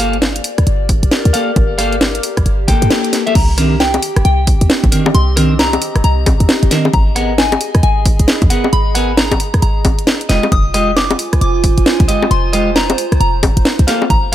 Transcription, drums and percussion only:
0.13 closed hi-hat
0.22 snare
0.36 closed hi-hat
0.44 open hi-hat
0.58 cross-stick, closed hi-hat
0.67 closed hi-hat
0.89 kick, open hi-hat
1.03 closed hi-hat
1.11 snare
1.25 closed hi-hat
1.34 open hi-hat
1.56 kick, closed hi-hat
1.79 cross-stick, open hi-hat
1.93 closed hi-hat
2.01 snare
2.15 closed hi-hat
2.23 open hi-hat
2.37 kick, cross-stick, closed hi-hat
2.46 closed hi-hat
2.68 kick, open hi-hat
2.82 closed hi-hat
2.91 snare
3.04 closed hi-hat
3.13 snare, open hi-hat
3.27 closed hi-hat
3.35 kick, closed hi-hat, crash
3.58 cross-stick, open hi-hat
3.80 snare
3.94 closed hi-hat, high bongo
4.03 open hi-hat
4.16 cross-stick, closed hi-hat
4.25 closed hi-hat
4.47 kick, open hi-hat
4.61 closed hi-hat
4.70 snare
4.84 kick, closed hi-hat
4.92 open hi-hat
5.06 high bongo
5.15 closed hi-hat
5.37 cross-stick, open hi-hat
5.59 snare
5.73 closed hi-hat, high bongo
5.82 open hi-hat
5.96 cross-stick, closed hi-hat
6.04 closed hi-hat
6.26 kick, open hi-hat, high bongo
6.40 closed hi-hat
6.49 snare
6.63 closed hi-hat
6.71 snare, open hi-hat
6.85 high bongo
6.93 kick, closed hi-hat
7.16 cross-stick, open hi-hat
7.38 snare
7.52 closed hi-hat, high bongo
7.61 open hi-hat
7.75 cross-stick, closed hi-hat
7.83 closed hi-hat
8.06 kick, open hi-hat
8.19 closed hi-hat
8.28 snare
8.42 kick, closed hi-hat
8.50 open hi-hat
8.64 high bongo
8.73 closed hi-hat
8.95 cross-stick, open hi-hat
9.17 snare
9.31 kick, closed hi-hat, high bongo
9.40 open hi-hat
9.54 cross-stick, closed hi-hat
9.62 closed hi-hat
9.85 kick, open hi-hat, high bongo
9.99 closed hi-hat
10.07 snare
10.21 closed hi-hat
10.29 snare, open hi-hat
10.43 closed hi-hat, high bongo
10.52 kick, closed hi-hat
10.74 cross-stick, open hi-hat
10.97 snare
11.11 closed hi-hat, high bongo
11.19 open hi-hat
11.33 cross-stick, closed hi-hat
11.41 closed hi-hat
11.64 kick, open hi-hat
11.78 closed hi-hat
11.86 snare
12.00 kick, closed hi-hat
12.09 open hi-hat
12.22 high bongo
12.31 closed hi-hat
12.53 cross-stick, open hi-hat
12.76 snare
12.90 closed hi-hat, high bongo
12.98 open hi-hat
13.12 cross-stick, closed hi-hat
13.21 closed hi-hat
13.43 kick, open hi-hat, high bongo
13.57 closed hi-hat
13.65 snare
13.79 closed hi-hat
13.88 snare, open hi-hat
14.02 high bongo
14.10 kick, closed hi-hat

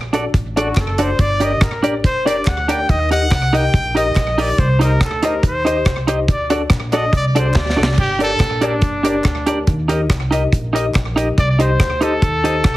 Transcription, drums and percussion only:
0.14 closed hi-hat
0.34 kick, closed hi-hat
0.57 closed hi-hat
0.75 kick, cross-stick, clap, closed hi-hat
0.98 closed hi-hat
1.19 kick, closed hi-hat
1.40 closed hi-hat
1.61 kick, cross-stick, clap, closed hi-hat
1.84 closed hi-hat
2.04 kick, closed hi-hat
2.27 closed hi-hat
2.45 kick, cross-stick, clap, closed hi-hat
2.69 closed hi-hat
2.89 kick, closed hi-hat
3.12 closed hi-hat
3.31 kick, cross-stick, clap, closed hi-hat
3.54 closed hi-hat
3.74 kick, closed hi-hat
3.97 closed hi-hat
4.16 kick, cross-stick, clap, closed hi-hat
4.39 open hi-hat
4.58 kick, closed hi-hat
4.81 closed hi-hat
5.01 kick, cross-stick, clap, closed hi-hat
5.23 closed hi-hat
5.43 kick, closed hi-hat
5.67 closed hi-hat
5.86 kick, cross-stick, clap, closed hi-hat
6.08 closed hi-hat
6.28 kick, closed hi-hat
6.50 closed hi-hat
6.70 kick, cross-stick, clap, closed hi-hat
6.92 closed hi-hat
7.13 kick, closed hi-hat
7.36 closed hi-hat
7.54 kick, snare, clap
7.70 snare
7.83 snare
7.98 kick, crash
8.20 closed hi-hat
8.40 kick, cross-stick, clap, closed hi-hat
8.62 closed hi-hat
8.82 kick, closed hi-hat
9.05 closed hi-hat
9.24 kick, cross-stick, clap, closed hi-hat
9.47 closed hi-hat
9.67 kick, closed hi-hat
9.89 closed hi-hat
10.10 kick, cross-stick, clap, closed hi-hat
10.32 closed hi-hat
10.53 kick, closed hi-hat
10.76 closed hi-hat
10.95 kick, cross-stick, clap, closed hi-hat
11.18 closed hi-hat
11.38 kick, closed hi-hat
11.60 closed hi-hat
11.80 kick, cross-stick, clap, closed hi-hat
12.02 closed hi-hat
12.22 kick, closed hi-hat
12.45 closed hi-hat
12.64 kick, cross-stick, clap, closed hi-hat

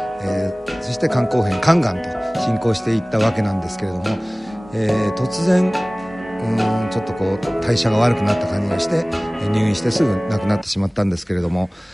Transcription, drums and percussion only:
0.66 cross-stick, closed hi-hat
1.50 cross-stick, closed hi-hat
2.35 kick, closed hi-hat
3.19 cross-stick, closed hi-hat
4.04 cross-stick, closed hi-hat
4.89 kick, closed hi-hat
5.74 cross-stick, closed hi-hat
6.58 cross-stick, closed hi-hat
7.43 kick, closed hi-hat
8.28 cross-stick, closed hi-hat
9.12 cross-stick, closed hi-hat
9.96 kick, closed hi-hat

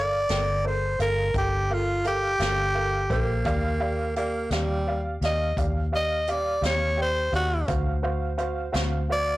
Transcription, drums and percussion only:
0.29 snare, closed hi-hat
1.00 closed hi-hat
1.34 kick, closed hi-hat
2.05 closed hi-hat
2.40 snare, closed hi-hat
3.10 kick, closed hi-hat
3.45 kick, closed hi-hat
4.16 closed hi-hat
4.51 snare, closed hi-hat
5.22 snare, closed hi-hat
5.57 kick, closed hi-hat
6.27 closed hi-hat
6.63 snare, closed hi-hat
7.33 closed hi-hat
7.68 kick, closed hi-hat
8.38 closed hi-hat
8.74 snare, closed hi-hat

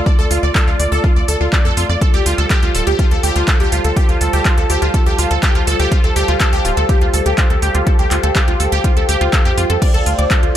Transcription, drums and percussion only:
0.06 kick
0.31 open hi-hat
0.55 kick, clap
0.80 open hi-hat
1.04 kick
1.28 open hi-hat
1.53 kick, clap
1.77 open hi-hat
2.01 kick, closed hi-hat
2.14 closed hi-hat
2.26 open hi-hat
2.38 closed hi-hat
2.50 kick, clap, closed hi-hat
2.63 closed hi-hat
2.75 open hi-hat
2.87 closed hi-hat
2.99 kick, closed hi-hat
3.11 closed hi-hat
3.23 open hi-hat
3.36 closed hi-hat
3.48 kick, clap, closed hi-hat
3.60 closed hi-hat
3.72 open hi-hat
3.85 closed hi-hat
3.97 kick, closed hi-hat
4.09 closed hi-hat
4.21 open hi-hat
4.33 closed hi-hat
4.45 kick, clap, closed hi-hat
4.58 closed hi-hat
4.70 open hi-hat
4.82 closed hi-hat
4.94 kick, closed hi-hat
5.06 closed hi-hat
5.19 open hi-hat
5.31 closed hi-hat
5.43 kick, clap, closed hi-hat
5.55 closed hi-hat
5.67 open hi-hat
5.80 closed hi-hat
5.92 kick, closed hi-hat
6.04 closed hi-hat
6.16 open hi-hat
6.28 closed hi-hat
6.40 kick, clap, closed hi-hat
6.53 closed hi-hat
6.65 open hi-hat
6.77 closed hi-hat
6.89 kick, closed hi-hat
7.01 closed hi-hat
7.14 open hi-hat
7.26 closed hi-hat
7.38 kick, clap, closed hi-hat
7.50 closed hi-hat
7.62 open hi-hat
7.75 closed hi-hat
7.87 kick, closed hi-hat
7.99 closed hi-hat
8.11 clap, open hi-hat
8.23 closed hi-hat
8.36 kick, clap, closed hi-hat
8.48 closed hi-hat
8.60 open hi-hat
8.72 closed hi-hat
8.84 kick, closed hi-hat
8.97 closed hi-hat
9.09 open hi-hat
9.21 closed hi-hat
9.33 kick, clap, closed hi-hat
9.45 closed hi-hat
9.58 open hi-hat
9.70 closed hi-hat
9.82 kick, closed hi-hat, crash
9.94 closed hi-hat
10.06 open hi-hat
10.19 closed hi-hat
10.31 kick, clap, closed hi-hat
10.43 closed hi-hat

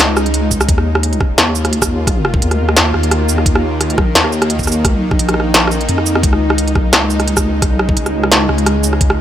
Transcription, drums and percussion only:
0.17 cross-stick, shaker
0.26 closed hi-hat
0.34 closed hi-hat
0.51 kick, shaker
0.61 cross-stick, shaker
0.69 kick, closed hi-hat
0.78 cross-stick
0.95 cross-stick
1.03 closed hi-hat
1.13 closed hi-hat
1.21 kick, cross-stick
1.38 cross-stick, snare, closed hi-hat
1.55 shaker
1.65 cross-stick, closed hi-hat
1.73 closed hi-hat
1.82 kick, cross-stick, shaker
2.07 kick, cross-stick, closed hi-hat
2.25 cross-stick
2.34 kick
2.42 closed hi-hat
2.51 cross-stick, closed hi-hat
2.69 cross-stick
2.77 snare, closed hi-hat
2.94 cross-stick
3.03 closed hi-hat
3.11 cross-stick, closed hi-hat
3.29 shaker
3.38 cross-stick
3.46 kick, closed hi-hat
3.55 cross-stick
3.81 cross-stick, closed hi-hat
3.90 closed hi-hat
3.98 kick, cross-stick
4.15 snare, closed hi-hat
4.24 cross-stick
4.32 shaker
4.42 cross-stick, closed hi-hat
4.50 closed hi-hat
4.59 kick, shaker
4.63 shaker
4.67 cross-stick, shaker
4.72 shaker
4.85 kick, cross-stick, closed hi-hat
5.11 kick, cross-stick
5.19 closed hi-hat
5.29 cross-stick, closed hi-hat
5.34 cross-stick
5.40 cross-stick
5.54 cross-stick, snare, closed hi-hat
5.67 cross-stick, shaker
5.81 closed hi-hat
5.89 closed hi-hat
5.98 cross-stick
6.06 shaker
6.15 cross-stick
6.23 kick, closed hi-hat
6.33 cross-stick
6.50 cross-stick
6.58 closed hi-hat
6.68 closed hi-hat
6.75 kick, cross-stick
6.93 cross-stick, snare, closed hi-hat
7.10 shaker
7.20 cross-stick, closed hi-hat
7.28 closed hi-hat
7.37 kick, cross-stick, shaker
7.62 kick, cross-stick, closed hi-hat
7.79 cross-stick
7.89 kick
7.97 closed hi-hat
8.06 cross-stick, closed hi-hat
8.24 cross-stick
8.32 snare, closed hi-hat
8.49 cross-stick
8.58 closed hi-hat
8.66 cross-stick, closed hi-hat
8.84 shaker
8.93 cross-stick
9.01 kick, closed hi-hat
9.10 cross-stick

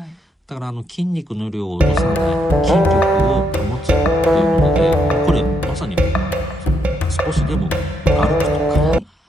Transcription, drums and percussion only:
1.80 bombo low, cowbell, djembe bass, low conga
1.97 bombo rim, high conga
2.16 djembe slap
2.32 bombo rim
2.50 bombo low, djembe tone, low conga
2.67 cowbell, djembe slap, high conga
2.85 djembe slap, djembe bass
3.02 bombo rim, cowbell
3.19 bombo low, low conga
3.37 high conga
3.54 cowbell, djembe slap, djembe tone
3.89 bombo low, cowbell, low conga, djembe bass
4.06 bombo rim, high conga
4.24 cowbell, djembe slap
4.41 bombo rim
4.58 bombo low, djembe tone, low conga
4.75 cowbell, djembe slap, high conga
4.93 djembe slap, djembe bass
5.10 bombo rim, cowbell
5.28 bombo low, low conga
5.45 high conga
5.63 cowbell, djembe slap, djembe tone
5.97 bombo low, cowbell, djembe bass, low conga
6.15 bombo rim, high conga
6.32 cowbell, djembe slap
6.50 bombo rim
6.66 bombo low, djembe tone, low conga
6.83 cowbell, djembe slap, high conga
7.01 djembe slap, djembe bass
7.19 bombo rim, cowbell
7.36 bombo low, low conga
7.54 high conga
7.71 cowbell, djembe slap, djembe tone
8.06 bombo low, cowbell, djembe slap, djembe bass, low conga
8.23 bombo rim, high conga
8.40 cowbell, djembe slap
8.58 djembe slap
8.75 bombo rim, bombo low, djembe tone, low conga
8.92 cowbell, high conga

